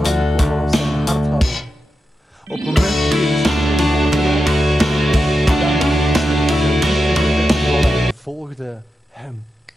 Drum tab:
CC |----x---|x-------|--------|
RD |--------|-xxxxxxx|xxxxxxxx|
HH |xxxx----|--------|--------|
SD |--o-----|--o---o-|--o---o-|
BD |-o--o---|o------o|o------o|